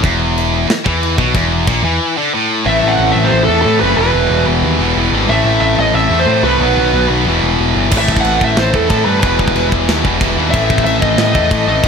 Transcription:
0.02 E1 E2, kick, china
0.38 china
0.68 muted distorted electric guitar stroke, muted picked electric bass stroke, snare, china
0.85 E2 E3, kick
1.03 china
1.17 B1 B2, kick
1.34 E1 E2, kick, china
1.67 A#1 A#2, kick, china
1.83 E2 E3
2.17 D3
2.34 A2
2.66 A1 A2 E3 A3 C4 E5
2.70 E4
2.83 A1
2.88 F#5
2.98 A1
3.12 A1 E5
3.25 C5
3.33 A1
3.44 E2 A3 A4
3.50 A2 E3 A3 C4 E4
3.62 A2 E3 A4
3.67 A3 C4 E4
3.80 F#1 A3 B4
3.85 A2 E3
3.96 E1 E2 B2 E3 G3 B3 B4
4.01 E3 E4
4.13 E1
4.30 E1
4.47 E1
4.62 D#2
4.79 E1 E2 B2 E3 G3 B3 E4
4.95 E1 E2 B2 E3 G3 B3
4.99 E4
5.12 G#1 B2 E3
5.16 E2
5.27 A1 A2 E3 A3 C4 E5
5.32 A3 E4
5.44 A1
5.61 A1 E5
5.78 A1 D#5
5.94 A1 E5
6.10 E2 A2 E3 A3 C4 E4
6.20 C5
6.26 A2 E3 A3 C4
6.30 E4
6.43 C2 E3 A3 B4
6.48 A2
6.59 B1 B2 D#3 F#3 B3 D#4
6.63 F#3 B3
6.77 B1
6.93 B1
7.10 B1
7.25 E1 E2 B2 E3 G3 B3 E4
7.30 E3
7.42 E1
7.59 E1
7.76 G1
7.89 A1 A2 E3 A3 C4, kick, crash, china
7.93 E3 A3 E4
7.98 E5
8.08 A1, kick
8.16 F#5, kick
8.24 A1, china
8.41 A1 E5, kick
8.57 A1 C5, snare, china
8.73 E2 A2 E3 A3 C4 E4 A4, kick
8.89 A2 E3 A3 C4 E4 A4, kick, china
9.05 G2 E3 A3 B4
9.10 A2
9.20 E1 E2 E3 G3 B3 B4, kick, china
9.25 B2 E3 E4
9.39 E1, kick
9.48 kick
9.56 E1, china
9.72 E1, kick
9.88 D#2, snare, china
10.02 E1 B2 E3 G3 B3 E4, kick
10.06 E2 E3
10.19 E1 E2 B2 E3 G3 B3, kick, china
10.23 E4
10.36 D#2 E2 B2 E3
10.51 A1 A2 E3 A3 C4 E4 E5, kick, china
10.56 A3
10.70 A1, kick
10.78 kick
10.84 A1 E5, china
11.01 A1 D#5, kick
11.18 A1, snare, china
11.34 E2 A2 E3 A3 C4 E4, kick
11.48 A2 E3 A3 C4, kick, china
11.52 E4
11.67 A1 E3 A3 D#5
11.71 A2
11.83 B1 B2 F#3, kick, china

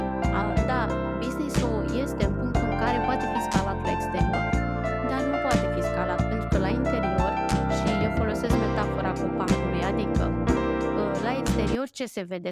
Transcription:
Already playing: C2 G3 C4 E4 C5 G5 A5 A#5
0.22 A#1 F5, kick, closed hi-hat
0.50 F5
0.56 C2 E3 G3 A#3 C4 D4 E4 A4 E5, kick, closed hi-hat
0.63 A#4
0.90 C5, closed hi-hat
1.23 closed hi-hat
1.55 C2 E3 A#3 D4, snare, clap, closed hi-hat
1.88 closed hi-hat
2.21 G1, kick, closed hi-hat
2.55 F1 G3 A3 D4 F4 C5 F5, kick, closed hi-hat
2.72 G5
2.87 A5, closed hi-hat
3.01 F#5 G5
3.20 A5, closed hi-hat
3.35 A#5
3.52 F1, snare, clap, closed hi-hat
3.85 A5, closed hi-hat
4.17 A1 G5, kick, closed hi-hat
4.33 F5
4.52 A#1 A3 C4 D4 F4 A4 D5, kick, closed hi-hat
4.84 E5, closed hi-hat
5.17 D5, closed hi-hat
5.33 F5
5.51 A#1 D5, clap, closed hi-hat
5.55 snare
5.84 E5, closed hi-hat
6.18 A#1 F5, kick, closed hi-hat
6.51 C2 E3 G3 A#3 C4 D4 E4 A#4, kick, closed hi-hat
6.85 E5, closed hi-hat
7.03 G5
7.18 A5, kick, closed hi-hat
7.37 G5
7.50 C2 E3 A#3 D4, snare, clap
7.70 E5
7.86 F5, snare
8.01 E5, mid tom
8.16 A#1, floor tom
8.49 C2 C3 E3 A#3 D4 E4 G4 C5, kick, crash
8.83 closed hi-hat
9.16 closed hi-hat
9.48 C2 A#3 E4 G4 C5, snare, clap, closed hi-hat
9.82 closed hi-hat
10.15 A#1, kick, closed hi-hat
10.47 C2 C3 E3 A#3 D4 E4 G4 A#4, kick, closed hi-hat
10.57 C5
10.81 closed hi-hat
11.15 snare, closed hi-hat
11.47 C2, snare, clap
11.66 snare

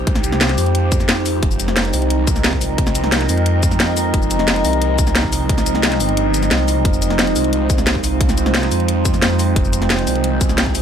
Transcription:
Already playing: C2 F3 G#3 C4 D#4 G4 C5
0.07 kick, closed hi-hat
0.15 snare, shaker
0.24 closed hi-hat, shaker
0.32 snare
0.41 snare, closed hi-hat
0.49 snare, closed hi-hat
0.58 F2, open hi-hat, shaker
0.66 closed hi-hat
0.75 closed hi-hat
0.92 kick, closed hi-hat, shaker
1.00 snare, shaker
1.09 snare, closed hi-hat
1.26 open hi-hat, shaker
1.43 F1 A#4, kick, closed hi-hat
1.51 D#5, shaker
1.60 closed hi-hat, shaker
1.68 snare
1.77 snare, closed hi-hat
1.85 closed hi-hat
1.93 C2, open hi-hat, shaker
2.02 closed hi-hat
2.10 closed hi-hat
2.27 kick, closed hi-hat, shaker
2.36 snare, shaker
2.44 snare, closed hi-hat
2.53 kick
2.61 open hi-hat, shaker
2.78 kick, closed hi-hat
2.87 snare, shaker
2.95 closed hi-hat, shaker
3.04 snare
3.12 snare, closed hi-hat
3.21 snare, closed hi-hat
3.29 F2, open hi-hat, shaker
3.38 closed hi-hat
3.46 closed hi-hat
3.63 kick, closed hi-hat, shaker
3.71 snare, shaker
3.80 snare, closed hi-hat
3.97 open hi-hat, shaker
4.14 F1, kick, closed hi-hat
4.22 shaker
4.31 closed hi-hat, shaker
4.39 snare
4.48 snare, closed hi-hat
4.56 closed hi-hat
4.65 C2, open hi-hat, shaker
4.73 closed hi-hat
4.82 closed hi-hat
4.99 kick, closed hi-hat, shaker
5.07 snare, shaker
5.15 snare, closed hi-hat
5.24 kick
5.32 open hi-hat, shaker
5.49 kick, closed hi-hat
5.58 snare, shaker
5.66 closed hi-hat, shaker
5.75 snare
5.83 snare, closed hi-hat
5.92 snare, closed hi-hat
6.00 G1, open hi-hat, shaker
6.09 closed hi-hat
6.17 closed hi-hat
6.34 closed hi-hat, shaker
6.43 snare, closed hi-hat, shaker
6.51 C2, snare, closed hi-hat
6.68 open hi-hat, shaker
6.85 F1 F4, kick, closed hi-hat
6.93 C5, shaker
7.02 closed hi-hat, shaker
7.10 snare
7.19 snare, closed hi-hat
7.27 closed hi-hat
7.36 C2, open hi-hat, shaker
7.44 closed hi-hat
7.53 closed hi-hat
7.70 kick, closed hi-hat, shaker
7.78 snare, shaker
7.87 snare, closed hi-hat
7.95 kick
8.04 open hi-hat, shaker
8.21 kick, closed hi-hat
8.29 snare, shaker
8.38 closed hi-hat, shaker
8.46 snare
8.54 snare, closed hi-hat
8.63 snare, closed hi-hat
8.71 F2, open hi-hat, shaker
8.80 closed hi-hat
8.88 closed hi-hat
9.05 kick, closed hi-hat, shaker
9.14 snare, shaker
9.22 snare, closed hi-hat
9.39 open hi-hat, shaker
9.56 F1 G#4, kick, closed hi-hat
9.65 shaker
9.73 closed hi-hat, shaker
9.82 snare
9.90 snare, closed hi-hat
9.99 closed hi-hat
10.07 C2, open hi-hat, shaker
10.15 closed hi-hat
10.24 closed hi-hat
10.41 kick, closed hi-hat, shaker
10.49 snare, shaker
10.58 snare, closed hi-hat
10.66 kick
10.75 open hi-hat, shaker

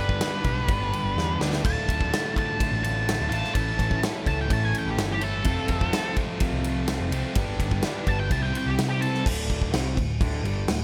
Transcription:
Already playing: G1 G2 D3 G3 B3 D4 G4
0.00 B4
0.09 kick
0.19 G3 B3 D4 G4, snare, ride
0.44 B1, kick, ride
0.67 G1 G2 D3 G3 B3 D4 G4, kick, ride
0.92 G3 B3 D4 G4, ride
1.04 G1
1.15 E2 G3 B3 D4 G4, snare
1.38 D2 G2 D3 G3 B3 D4 G4, snare
1.53 snare
1.62 D1 D2 A2 D3 A3 F4 A5, kick, ride, splash
1.88 D1 D3 A3 F4, kick, ride
2.01 kick
2.10 A2 D3 A3 F4, snare, ride
2.36 A5, kick, ride
2.59 D2 A2 D3 A3 F4, kick, ride
2.72 A1
2.83 D3 A3 F4 A5, ride
3.07 A2 D3 A3 F4, snare, ride
3.20 D1
3.30 A1 D2 A2 A3 F4 A5, ride
3.34 D3
3.44 snare
3.54 A1 A2 E3 A3 C#4 E4 A4 A5, kick, ride
3.78 A1 A3 C#4 E4 A4, kick, ride
3.91 kick
4.02 A3 C#4 E4 A4, snare, ride
4.26 C#2 A5, kick, ride
4.41 G5
4.48 A1 A2 E3 A3 C#4 E4 A4, kick, ride
4.52 A5
4.65 G#5
4.73 A3 C#4 E4 A4, ride
4.78 G5
4.86 A1
4.90 G4
4.97 G1 A3 C#4 E4 A4, snare, ride
5.12 G4
5.20 A2 E3 A3 C#4 E4 A4, ride
5.43 F1 F2 C3 F3 A3 C4 F4, kick, ride
5.67 F1 F3 A3 C4 F4, kick, ride
5.81 kick
5.91 F3 A3 C4 F4, snare, ride
6.16 kick, ride
6.40 F2 C3 F3 A3 C4 F4, kick, ride
6.53 C2
6.63 F3 A3 C4 F4, ride
6.87 F3 A3 C4 F4, snare, ride
7.00 F1
7.11 C2 F2 C3 F3 A3 C4 F4, ride
7.34 G1 G2 D3 G3 B3 D4 G4, kick, ride
7.60 G1 G3 B3 D4 G4, kick, ride
7.71 kick
7.82 G3 B3 D4 G4, snare, ride
8.07 G1 A5, kick, ride
8.20 G5
8.30 C2 C3 G3 C4 E4 G4 C5 A5, kick, ride
8.43 G5
8.53 C4 E4 G4 C5, ride
8.57 G5
8.66 C2 G4
8.76 C3 C4 E4 G4 C5, snare, ride
8.89 G4
8.99 C4 E4 G4 A4 C5, ride
9.15 snare
9.24 D1 D2 A2 D3, kick, crash
9.50 kick, crash
9.62 kick
9.72 C2 C3 G3 C4, snare, crash
9.96 D1 D2 A2, kick, crash
10.20 D1 D2 A2 D3, kick, crash
10.43 G1 G2 D3 G3, crash
10.68 D1 D2 A2, snare, crash

